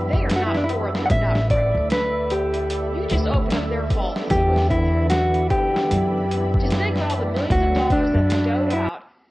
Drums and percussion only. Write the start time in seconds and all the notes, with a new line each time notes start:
0.13 kick, tabla na
0.30 snare, closed hi-hat, tabla na
0.55 snare
0.69 closed hi-hat, tabla na
0.94 snare, tabla na
1.10 kick, closed hi-hat, tabla na
1.35 snare
1.50 kick, closed hi-hat, tabla na
1.74 tabla na
1.90 snare, closed hi-hat
2.30 closed hi-hat, tabla na
2.54 closed hi-hat, tabla na
2.70 closed hi-hat, tabla na
3.10 closed hi-hat, tabla na
3.34 kick, tabla na
3.50 snare, closed hi-hat
3.90 kick, closed hi-hat, tabla na
4.15 snare, tabla na
4.30 kick, closed hi-hat, tabla na
4.56 snare
4.70 kick, closed hi-hat, tabla na
4.96 tabla na
5.10 snare, closed hi-hat
5.34 closed hi-hat
5.50 kick, closed hi-hat, tabla na
5.75 snare, tabla na
5.91 closed hi-hat, tabla na
6.31 closed hi-hat, tabla na
6.54 kick, tabla na
6.70 snare, closed hi-hat, tabla na
6.96 snare
7.10 closed hi-hat, tabla na
7.35 snare, tabla na
7.50 kick, closed hi-hat, tabla na
7.76 snare
7.90 kick, closed hi-hat, tabla na
8.15 tabla na
8.30 snare, closed hi-hat, tabla na
8.70 closed hi-hat, tabla na